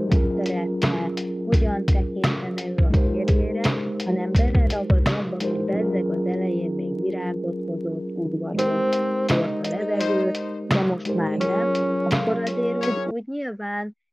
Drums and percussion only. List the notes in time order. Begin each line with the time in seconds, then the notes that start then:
0.11 kick, closed hi-hat
0.46 closed hi-hat
0.82 cross-stick, snare, closed hi-hat
1.17 closed hi-hat
1.52 kick, closed hi-hat
1.88 kick, closed hi-hat
2.24 cross-stick, snare, closed hi-hat
2.58 closed hi-hat
2.78 kick
2.94 kick, closed hi-hat
3.28 kick, closed hi-hat
3.64 cross-stick, snare, closed hi-hat
4.00 closed hi-hat
4.35 kick, closed hi-hat
4.55 kick
4.70 closed hi-hat
4.90 kick
5.06 cross-stick, snare, closed hi-hat
5.40 closed hi-hat
8.59 closed hi-hat
8.93 closed hi-hat
9.29 cross-stick, snare, closed hi-hat
9.64 closed hi-hat
10.01 closed hi-hat
10.35 closed hi-hat
10.71 cross-stick, snare, closed hi-hat
11.05 closed hi-hat
11.41 closed hi-hat
11.75 closed hi-hat
12.11 cross-stick, snare, closed hi-hat
12.47 closed hi-hat
12.83 closed hi-hat